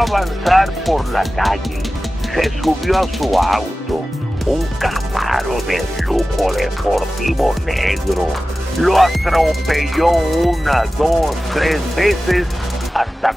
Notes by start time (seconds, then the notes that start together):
Already playing: G1 G3 D4 E4 G4 A4 B4 E5, riser
0.07 kick, snare, closed hi-hat
0.17 E4 E5, closed hi-hat
0.22 G3 D4, closed hi-hat
0.27 E4 A4 B4, closed hi-hat
0.46 kick, snare, closed hi-hat
0.57 E4 E5
0.66 closed hi-hat
0.77 G3 E4 G4 A4 B4 D5 E5
0.86 kick, snare, closed hi-hat
1.06 G3 G4 A4 B4 E5, open hi-hat
1.23 C2 C3 C4 D4 E4 G4 B4 D5 E5, kick, snare, closed hi-hat
1.27 B4
1.45 E4 E5, snare, closed hi-hat
1.65 kick, snare, closed hi-hat
1.75 D4 D5, closed hi-hat
1.80 C3 C4, closed hi-hat
1.85 D4 E4 B4, snare, closed hi-hat
2.02 C3 C4 D4 E4 G4 B4 D5 E5, kick, snare, closed hi-hat
2.24 E4 E5, snare, closed hi-hat
2.44 kick, snare, closed hi-hat
2.54 D4 D5
2.61 C3 C4 D4 E4, snare, closed hi-hat
2.65 B4
2.81 C2 C3 C4 D4 E4 G4 B4 D5 E5, kick, snare, closed hi-hat
2.85 B4
2.94 snare
3.03 E4 E5, snare, closed hi-hat
3.14 snare
3.21 C3 C4 D4 E4 G4 B4 D5 E5, kick, snare, closed hi-hat
3.33 snare, closed hi-hat
3.38 closed hi-hat
3.42 E4 E5, snare, closed hi-hat
3.53 snare
3.60 C3 C4 D4 E4
3.64 B4
3.80 C3 C4 D4 E4 B4
4.00 C3 C4 D4 E4
4.04 B4
4.12 high tom
4.19 C3 C4 D4 E4, mid tom
4.23 B4
4.32 mid tom
4.41 G1 G3 E4 G4 A4 B4 E5, kick, closed hi-hat, crash, impact
4.52 G4
4.61 A4, closed hi-hat
4.71 B4, kick
4.80 B4, closed hi-hat
4.91 G4, closed hi-hat
4.96 closed hi-hat
5.00 D5, closed hi-hat
5.11 A4
5.20 E4, clap, closed hi-hat
5.31 G4
5.40 A4, closed hi-hat
5.50 G3 G4 A4 B4 D5
5.59 B4, closed hi-hat
5.70 G4
5.79 G3 G4 A4 B4 D5 E5, closed hi-hat
5.90 A4
5.99 G1 G3 E4 G4 A4 B4 E5, kick, closed hi-hat
6.10 G4
6.19 A4, closed hi-hat
6.29 B4
6.38 B4, closed hi-hat
6.49 G4, closed hi-hat
6.54 closed hi-hat
6.58 D5, closed hi-hat
6.69 A4
6.78 E4, clap, closed hi-hat
6.89 G4
6.98 A4, closed hi-hat
7.08 G3 G4 A4 B4 D5
7.17 B4, closed hi-hat
7.28 G4, kick
7.37 G3 G4 A4 B4 D5 E5, open hi-hat
7.48 A4
7.57 C2 C4 E4 G4 B4 D5 E5, kick, closed hi-hat
7.67 G4
7.77 B4, closed hi-hat
7.87 C5, kick
7.96 C5, closed hi-hat
8.07 G4, closed hi-hat
8.12 closed hi-hat
8.16 D5, closed hi-hat
8.27 B4
8.36 E4, clap, closed hi-hat
8.46 G4
8.56 B4, closed hi-hat
8.66 C4 G4 B4 C5 D5 E5
8.75 C5, closed hi-hat
8.86 G4
8.95 C4 G4 B4 D5 E5, closed hi-hat
9.06 B4
9.15 C2 C4 E4 G4 B4 D5 E5, kick, closed hi-hat
9.25 G4
9.35 B4, closed hi-hat
9.45 C5
9.54 C5, closed hi-hat
9.65 G4, closed hi-hat
9.70 closed hi-hat
9.74 D5, closed hi-hat
9.85 B4
9.94 E4, clap, closed hi-hat
10.04 G4
10.14 B4, closed hi-hat
10.24 C4 G4 B4 C5 D5 A5
10.33 closed hi-hat
10.44 G4, kick
10.53 D5, open hi-hat
10.64 C4 G4 B4 D5 E5
10.73 B1 B3 E4 B4 D5 E5 F5 G#5, kick, closed hi-hat
10.83 F4
10.92 G#4, closed hi-hat
11.03 B4, kick
11.12 B4, closed hi-hat
11.23 F4, closed hi-hat
11.27 closed hi-hat
11.32 D5, closed hi-hat
11.42 G#4
11.52 E4, clap, closed hi-hat
11.62 F4
11.71 G#4, closed hi-hat
11.82 B3 B4 D5 E5 F5 G#5
11.91 B4, closed hi-hat
12.02 F4
12.11 B3 B4 D5 E5 F5 G#5, closed hi-hat
12.21 G#4
12.31 B1 B3 E4 B4 D5 E5 F5 G#5, kick, closed hi-hat
12.41 F4
12.50 G#4, closed hi-hat
12.61 B4
12.70 B4, closed hi-hat
12.81 F4, closed hi-hat
12.85 closed hi-hat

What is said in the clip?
avanzar por la calle. Se subió a su auto, un Camaro de lujo deportivo negro. Lo atropelló una, dos, tres veces hasta